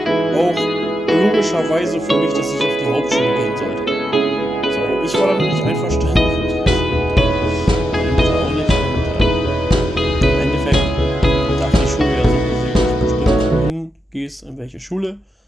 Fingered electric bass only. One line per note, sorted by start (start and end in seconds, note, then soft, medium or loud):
6.16 6.57 E1 loud
6.66 6.87 E1 loud
6.91 7.12 E1 loud
7.17 7.38 E1 loud
7.42 7.63 E1 loud
7.68 7.88 E1 loud
7.92 8.13 E1 medium
8.18 8.60 E1 loud
8.69 8.90 E1 loud
8.94 9.15 E1 loud
9.20 9.41 E1 loud
9.45 9.66 E1 loud
9.71 9.92 E1 loud
9.95 10.16 E1 loud
10.21 10.63 C#2 loud
10.72 10.93 C#2 loud
10.98 11.18 C#2 loud
11.23 11.44 C#2 loud
11.48 11.69 C#2 loud
11.74 11.95 C#2 loud
12.00 12.20 C#2 loud
12.25 12.66 B1 loud
12.75 12.96 B1 loud
13.01 13.22 B1 loud
13.26 13.47 B1 loud
13.51 13.70 B1 loud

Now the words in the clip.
auch logischerweise für mich, dass ich auf die Hauptschule gehen sollte. So, ich war damit nicht einverstanden und äh, meine Mutter auch nicht. Und äh, im Endeffekt darf die Schule ja so gesehen nicht bestimmen, wo du hingehst, in welche Schule.